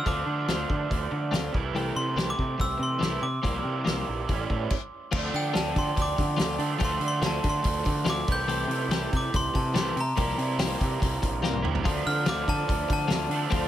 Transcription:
0.06 D2 D3 F3 A3 C4 D4 F4 D6, kick, open hi-hat
0.26 D3, muted clean electric guitar stroke
0.48 D2 A3 C4 F4, snare, open hi-hat
0.70 D3, muted clean electric guitar stroke, kick
0.90 D2, muted clean electric guitar stroke, kick, open hi-hat
1.11 D3, muted clean electric guitar stroke
1.31 D2 A3 C4 F4, snare, open hi-hat
1.52 C2 C3 E3 A3 E4, muted clean electric guitar stroke, kick
1.73 C2 E3 A3 C4 G4, open hi-hat
1.95 C3 C6, muted clean electric guitar stroke
2.16 C2 E3 A3 C4 G4, snare, open hi-hat
2.30 D6
2.37 C3, muted clean electric guitar stroke, kick
2.58 C2 E6, muted clean electric guitar stroke, kick, open hi-hat
2.78 C3, muted clean electric guitar stroke
2.83 C6
2.99 C2 C3 E3 A3 C4 G4, snare, open hi-hat
3.03 E4
3.22 C3 D6, muted clean electric guitar stroke
3.42 C2 C3 F3 G3 A#3 C4 E4 G4, kick, open hi-hat
3.64 C3, muted clean electric guitar stroke
3.85 C2 F3 A#3 C4 G4, snare, open hi-hat
4.07 A#1, muted clean electric guitar stroke
4.29 A1 A2 E3 G3 C#4 E4, muted clean electric guitar stroke, kick, open hi-hat
4.50 A2, muted clean electric guitar stroke, kick
4.70 kick, crash
5.11 D2 D3 F3 A3 C4 F4, kick, crash
5.15 D4
5.34 D3 G5, muted clean electric guitar stroke, open hi-hat
5.53 D2 F3 A3 C4 F4 A5, snare, open hi-hat
5.75 D3 C6, muted clean electric guitar stroke, kick, open hi-hat
5.95 D2, muted clean electric guitar stroke, kick, open hi-hat
6.02 D6
6.16 D3, muted clean electric guitar stroke, kick, open hi-hat
6.37 D2 F3 A3 C4 F4, snare, open hi-hat
6.58 D3 F3 A3 D4, muted clean electric guitar stroke, open hi-hat
6.78 D2 D3 F3 A3 C4 F4, kick, open hi-hat
6.83 A3 D4 C6
7.00 D3, muted clean electric guitar stroke, open hi-hat
7.08 C6
7.22 D2 F3 A3 C4 F4, snare, open hi-hat
7.26 A5
7.43 D3, muted clean electric guitar stroke, kick, open hi-hat
7.50 C6
7.63 D2, muted clean electric guitar stroke, kick, open hi-hat
7.84 D3, muted clean electric guitar stroke, kick, open hi-hat
8.04 D2 F3 A3 C4 F4, snare, open hi-hat
8.10 D6
8.27 C2 C3 E3 A3 E4, muted clean electric guitar stroke, kick, open hi-hat
8.32 G6
8.46 C2 E3 A3 C4 G4, open hi-hat
8.68 C3, muted clean electric guitar stroke, open hi-hat
8.88 C2 E3 A3 C4 G4, snare, open hi-hat
9.11 C3, muted clean electric guitar stroke, kick, open hi-hat
9.17 D6
9.33 C2 C6, muted clean electric guitar stroke, kick, open hi-hat
9.54 C3 A5, muted clean electric guitar stroke, kick, open hi-hat
9.74 C2 C3 E3 A3 C4 G4, snare, open hi-hat
9.78 E4 C6
9.96 C3, muted clean electric guitar stroke, open hi-hat
10.01 A#5
10.16 C2 C3 F3 G3 A#3 C4 E4 G4, kick, open hi-hat
10.38 C3, muted clean electric guitar stroke, open hi-hat
10.58 C2 F3 A#3 C4 G4, snare, open hi-hat
10.79 C3, muted clean electric guitar stroke, kick, open hi-hat
11.00 C2, muted clean electric guitar stroke, kick, open hi-hat
11.22 A#1, muted clean electric guitar stroke, kick, open hi-hat
11.41 C2 F3 A#3 C4 G4, snare
11.53 high tom
11.62 D2 C3 G3 A#3 E4, muted clean electric guitar stroke, mid tom
11.75 floor tom
11.84 D2 D3 F3 A3 C4 D4 F4 C5 D5 A5, kick, open hi-hat
12.05 D3 F6, muted clean electric guitar stroke, open hi-hat
12.26 D2 F3 A3 C4 F4 D6, snare, open hi-hat
12.48 D3 A5, kick, open hi-hat
12.68 D2, muted clean electric guitar stroke, kick, open hi-hat
12.88 D3, muted clean electric guitar stroke, kick, open hi-hat
12.93 A5
13.08 D2 F3 A3 C4 F4, snare, open hi-hat
13.29 D3 A3 D4, muted clean electric guitar stroke, open hi-hat
13.33 D3 F3
13.50 D2 D3 F3 A3 C4 F4, kick, open hi-hat
13.55 A3 D4

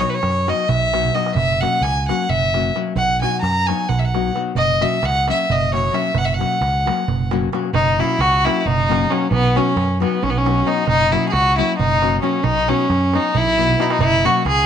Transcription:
0.00 F#3 B3 D#4 F#4 C#5, darbuka tek
0.10 B4, darbuka tek
0.14 C#5
0.23 F#2, darbuka tek
0.36 darbuka tek
0.47 F#3 B3 D#4 F#4 D#5, darbuka tek
0.59 darbuka tek
0.69 B1 E5, darbuka dum
0.82 darbuka tek
0.92 F#3 B3 D#4 F#4, darbuka tek
1.05 darbuka dum
1.13 F#3 B3 D#4 F#4 D#5, darbuka tek
1.26 darbuka tek
1.35 F#1 E5, darbuka dum
1.50 darbuka tek
1.61 F#3 A#3 C#4 F#4 F#5, darbuka tek
1.81 C#2 G#5, darbuka tek
2.08 F#3 A#3 C#4 F#4 F#5, darbuka tek
2.29 F#1 E5, darbuka dum
2.41 darbuka tek
2.54 F#3 A#3 C#4 F#4, darbuka tek
2.75 F#3 A#3 C#4 F#4, darbuka tek
2.87 darbuka tek
2.95 B1 F#5, darbuka dum
3.10 darbuka tek
3.21 F#3 B3 D#4 F#4 G#5, darbuka tek
3.41 F#2 A#5, darbuka tek
3.67 F#3 B3 D#4 F#4 G#5, darbuka tek
3.89 B1 F#5, darbuka dum
3.99 E5, darbuka tek
4.05 F#5
4.14 F#3 B3 D#4 F#4, darbuka tek
4.35 F#3 B3 D#4 F#4, darbuka tek
4.46 darbuka tek
4.55 F#1 D#5, darbuka dum
4.69 darbuka tek
4.81 F#3 A#3 C#4 F#4 E5, darbuka tek
5.03 C#2 F#5, darbuka tek
5.28 F#3 A#3 C#4 F#4 E5, darbuka tek
5.50 F#1 D#5, darbuka dum
5.62 darbuka tek
5.72 F#3 A#3 C#4 F#4 C#5, darbuka tek
5.92 F#3 A#3 C#4 F#4 E5, darbuka tek
6.04 darbuka tek
6.14 F#1 F#5, darbuka dum
6.25 E5, darbuka tek
6.34 F#5
6.39 F#3 A#3 C#4 F#4, darbuka tek
6.61 C#2, darbuka tek
6.75 darbuka tek
6.86 F#3 A#3 C#4 F#4, darbuka tek
6.99 darbuka tek
7.08 F#1, darbuka dum
7.20 darbuka tek
7.31 F#3 A#3 C#4 F#4, darbuka tek
7.43 darbuka tek
7.52 F#3 A#3 C#4 F#4, darbuka tek
7.65 darbuka tek
7.73 F#1 D#4, darbuka dum
7.88 darbuka tek
7.98 F#3 A#3 C#4 E4 F#4, darbuka tek
8.19 C#2 F#4, darbuka tek
8.44 F#3 A#3 C#4 E4 F#4, darbuka tek
8.60 E4
8.65 F#1 D#4, darbuka dum
8.80 darbuka tek
8.88 F#3 A#3 C#4 F#4, darbuka tek
9.10 F#3 A#3 C#4 F#4, darbuka tek
9.23 darbuka tek
9.31 B1 B3, darbuka dum
9.44 darbuka tek
9.55 F#3 B3 C#4 D#4 F#4, darbuka tek
9.76 F#2, darbuka tek
10.00 F#3 B3 D#4 F#4, darbuka tek
10.23 B1 C#4, darbuka dum
10.30 B3
10.35 C#4, darbuka tek
10.45 F#3 B3 D#4 F#4, darbuka tek
10.65 F#3 B3 D#4 F#4, darbuka tek
10.77 darbuka tek
10.87 F#1 D#4, darbuka dum
11.01 darbuka tek
11.12 F#3 A#3 C#4 E4 F#4, darbuka tek
11.29 F#4 G#4
11.33 C#2, darbuka tek
11.57 F#3 A#3 C#4 E4 F#4, darbuka tek
11.77 F#1 D#4, darbuka dum
11.92 darbuka tek
12.02 F#3 A#3 C#4 F#4, darbuka tek
12.22 F#3 A#3 C#4 F#4, darbuka tek
12.34 darbuka tek
12.44 B1 D#4, darbuka dum
12.57 darbuka tek
12.68 F#3 B3 C#4 D#4 F#4, darbuka tek
12.80 darbuka tek
12.90 F#2, darbuka tek
13.02 darbuka tek
13.13 F#3 B3 D#4 F#4, darbuka tek
13.25 darbuka tek
13.35 B1 E4, darbuka dum
13.46 darbuka dum
13.58 F#3 B3 D#4 F#4, darbuka dum
13.69 darbuka dum
13.78 F#3 B3 D#4 E4 F#4, darbuka tek
13.90 D#4, darbuka tek
13.99 F#1 E4, darbuka dum
14.13 darbuka tek
14.24 F#3 A#3 C#4 F#4, darbuka tek
14.45 C#2 G#4, darbuka tek

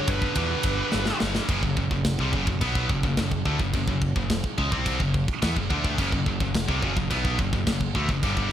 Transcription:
Already playing: G2 D3 G3 C#5
0.08 G1 B4, kick, ride
0.22 kick
0.35 E2 G2 D3 G3, kick, ride
0.63 G1, kick, ride
0.92 G1, snare
1.06 snare
1.20 G1, snare
1.35 snare
1.49 F#1 F#2 C#3, kick, crash
1.63 F#1 F#2 C#3, kick
1.76 F#1 F#2 C#3, kick
1.91 F#1 F#2 C#3, kick
2.05 kick, snare, crash
2.19 C2 C3 G3, kick
2.33 F#1 F#2 C#3, kick
2.47 F#1 F#2 C#3, kick
2.61 B1 B2 F#3 B3, kick, crash
2.75 kick
2.89 F#1 F#2 C#3, kick
3.03 F#1 F#2 C#3, kick
3.17 F#1 F#2 C#3, kick, snare, crash
3.32 kick
3.45 D2 D3 A3, kick
3.59 F#1 F#2 C#3, kick
3.73 F#1 F#2 C#3, kick, crash
3.88 F#1 F#2 C#3, kick
4.02 kick
4.16 F#1 F#2 C#3, kick
4.30 kick, snare, crash
4.44 kick
4.58 C#2 C#3 G#3, kick
4.72 C2 C3 G3 C4, kick
4.86 kick, crash
5.00 F#1 F#2 C#3, kick
5.14 kick
5.28 kick
5.42 E2 E3 B3, kick, snare, crash
5.56 F#1 F#2 C#3, kick
5.70 D2 D3 A3 D4, kick
5.85 kick
5.98 F#1 F#2 C#3, kick, crash
6.12 F#1 F#2 C#3, kick
6.26 F#1 F#2 C#3, kick
6.40 F#1 F#2 C#3, kick
6.55 kick, snare, crash
6.68 C2 C3 G3, kick
6.82 F#1 F#2 C#3, kick
6.96 F#1 F#2 C#3, kick
7.10 B1 B2 F#3 B3, kick, crash
7.25 kick
7.39 F#1 F#2 C#3, kick
7.53 F#1 F#2 C#3, kick
7.67 F#1 F#2 C#3, kick, snare, crash
7.81 kick
7.95 D2 D3 A3, kick
8.09 F#1 F#2 C#3, kick
8.23 G1 G2 D3 G3, kick, crash
8.37 kick

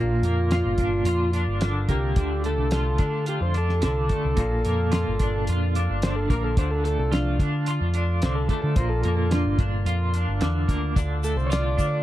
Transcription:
Already playing: A#1 A#2 D4 F4 D5 F5
0.00 A#4
0.23 F2 A#3, closed hi-hat
0.51 F4, snare, closed hi-hat
0.65 G1
0.78 D4, kick, closed hi-hat
1.05 F2 F4, closed hi-hat
1.33 D4, closed hi-hat
1.47 G1
1.61 D3, snare, closed hi-hat
1.89 C2 A#3 G4, kick, closed hi-hat
2.16 D2 D3 A4, kick, closed hi-hat
2.44 A3 A4, closed hi-hat
2.58 C2
2.71 F4, snare, closed hi-hat
2.98 D3 D4, kick, closed hi-hat
3.26 F4 G4, closed hi-hat
3.41 F2 C5
3.54 D4 A4, closed hi-hat
3.69 snare
3.82 C2 D3 A4, snare, closed hi-hat
4.09 A3, kick, closed hi-hat
4.25 C2
4.37 A#1 A#2 A#3 F5, kick, closed hi-hat
4.65 F2 A#3, closed hi-hat
4.92 F4, snare, closed hi-hat
5.07 G1
5.19 D4, kick, closed hi-hat
5.47 F2 F4, closed hi-hat
5.75 D4, closed hi-hat
5.90 G1
6.02 D3 C5, snare, closed hi-hat
6.16 A4
6.30 A#1 A#3 A#4, kick, closed hi-hat
6.44 A4
6.57 D2 D3 A4 C5 F5, kick, closed hi-hat
6.71 A4
6.84 A3 A4, closed hi-hat
6.99 C2 A4
7.11 F3 D4 F4, snare, closed hi-hat
7.39 D3 D4, kick, closed hi-hat
7.66 F4, closed hi-hat
7.81 F2
7.94 D4, closed hi-hat
8.22 C2 D3 C5, snare, closed hi-hat
8.35 A4
8.49 A3 A4, kick, closed hi-hat
8.62 D3 A4
8.76 A#1 A#2 F4 A#4 C5, kick, closed hi-hat
8.89 A4
9.03 F2 A#3 A4, closed hi-hat
9.17 A4
9.31 D4 F4, snare, closed hi-hat
9.45 G1
9.59 D4, kick, closed hi-hat
9.85 F2 F4, closed hi-hat
10.14 D4, closed hi-hat
10.28 G1
10.41 E2 D3, snare, closed hi-hat
10.68 D2 A#3, kick, closed hi-hat
10.96 D2 D3 A4 D5, kick, closed hi-hat, shaker
11.23 A3 A4, closed hi-hat, shaker
11.36 C2 C5, shaker
11.46 F4 C#5
11.51 D5, snare, closed hi-hat, shaker
11.77 D3 D4, kick, closed hi-hat, shaker

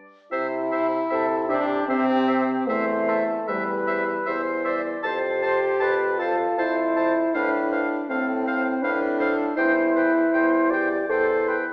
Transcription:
0.32 C3 E4 C5 E5
0.72 C5 E5
1.10 C3 A4 C5 E5
1.49 D4 G4 C5 E5
1.88 C3 C4 C5 E5
2.28 C5 E5
2.68 E2 A3 C5 E5
3.08 A4 C5 E5
3.48 E2 G3 B4 C5 E5
3.88 C5 E5
4.26 E2 C5 E5
4.65 C5 D5 E5
5.03 F2 G4 C5 A5
5.42 C5 A5
5.80 F2 B4 C5 A5
6.19 F4 A4 C5 A5
6.58 F2 E4 C5 A5
6.96 C5 A5
7.34 A2 D4 B4 C5 F5
7.71 C5 F5
8.08 A2 C4 A4 C5 F5
8.46 C5 F5
8.82 A2 D4 B4 C5 F5
9.19 A4 C5 F5
9.57 E2 E4 C5 G5
9.95 B4 C5 G5
10.32 E2 C5 G5
10.70 G4 C5 D5 G5
11.09 E2 A4 C5 G5
11.48 B4 C5 G5

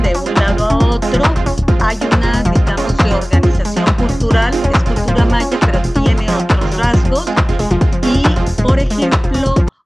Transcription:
0.04 F1 F3, closed hi-hat
0.15 C#4, open hi-hat
0.26 G#3 C4 F4, closed hi-hat
0.36 F3, kick, clap, closed hi-hat
0.48 F1 F3 G#3 C4 F4, closed hi-hat
0.58 F1, open hi-hat
0.70 F1 C#4, closed hi-hat
0.80 F3 G#3 C4 F4, kick, closed hi-hat
0.92 closed hi-hat
1.02 G#3 C4 F4, open hi-hat
1.13 F1 F3, closed hi-hat
1.24 kick, clap, closed hi-hat
1.35 F1 F3 G#3 C4 F4, closed hi-hat
1.46 F1 C#4, open hi-hat
1.57 D#1, closed hi-hat
1.68 F3 G#3 C4 F4, kick, closed hi-hat
1.79 F1 F3, closed hi-hat
1.90 open hi-hat
2.01 G#3 C4 C#4 F4, closed hi-hat
2.12 F3, kick, clap, closed hi-hat
2.23 F1 G#3 C4 F4, closed hi-hat
2.34 F1 G#3, open hi-hat
2.45 F1 F3, closed hi-hat
2.55 G#3 C4 F4, kick, closed hi-hat
2.67 G#1 F3, clap, closed hi-hat
2.77 G#3 C4 C#4 F4, open hi-hat
2.89 F1, closed hi-hat
2.99 F3, kick, clap, closed hi-hat
3.11 D#1 F3 G#3 C4 F4, closed hi-hat
3.21 open hi-hat
3.33 F2 C#4, closed hi-hat
3.43 F3 G#3 C4 F4, kick, closed hi-hat
3.55 F1, closed hi-hat
3.65 G#3, open hi-hat
3.76 F3 G#3 C4 F4, closed hi-hat
3.87 kick, clap, closed hi-hat
3.98 F1 F3 G#3 C4 F4, closed hi-hat
4.09 F1 C#4, open hi-hat
4.20 F1, closed hi-hat
4.31 F3 G#3 C4 F4, kick, closed hi-hat
4.42 F3, closed hi-hat
4.52 G#3 C4 F4, open hi-hat
4.64 F1 C#4, closed hi-hat
4.75 F3, kick, clap, closed hi-hat
4.86 F1 G#3 C4 F4, closed hi-hat
4.96 F1 G#3, open hi-hat
5.08 D#1 F3, closed hi-hat
5.18 G#3 C4 F4, kick, closed hi-hat
5.30 F1 F3, closed hi-hat
5.40 C#4, open hi-hat
5.52 G#3 C4 F4, closed hi-hat
5.62 F3, kick, clap, closed hi-hat
5.74 F1 F3 G#3 C4 F4, closed hi-hat
5.84 F1, open hi-hat
5.96 F1 C#4, closed hi-hat
6.06 F3 G#3 C4 F4, kick, closed hi-hat
6.18 clap, closed hi-hat
6.28 F3 G#3 C4 F4, open hi-hat
6.39 F3, closed hi-hat
6.50 kick, clap, closed hi-hat
6.61 D#3 G#3 C4 F4, closed hi-hat
6.72 F#3, open hi-hat
6.83 F1, closed hi-hat
6.93 F3 G#3 C4 F4, kick, closed hi-hat
7.05 F1 F3, closed hi-hat
7.15 open hi-hat
7.27 G#3 C4 F4, closed hi-hat
7.37 F3, kick, clap, closed hi-hat
7.49 F1 G#3 C4 F4, closed hi-hat
7.59 F1 G#3, open hi-hat
7.71 F1 F3, closed hi-hat
7.81 G#3 C4 F4, kick, closed hi-hat
7.93 F3, closed hi-hat
8.03 G#3 C4 C#4 F4, open hi-hat
8.14 F1, closed hi-hat
8.25 F3, kick, clap, closed hi-hat
8.36 F1 F3 G#3 C4 F4, closed hi-hat
8.47 F1, open hi-hat
8.58 D#1 G#3, closed hi-hat
8.68 F3, kick, closed hi-hat
8.80 F1, closed hi-hat
8.90 G#3, open hi-hat
9.02 F3, closed hi-hat
9.12 kick, clap, closed hi-hat
9.24 F1 F3, closed hi-hat
9.34 F1 C#4, open hi-hat
9.46 F1, closed hi-hat
9.56 F3, kick, closed hi-hat

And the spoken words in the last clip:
de un lado a otro, hay una, digamos, reorganización cultural, es cultura maya, pero tiene otros rasgos. Y, por ejemplo,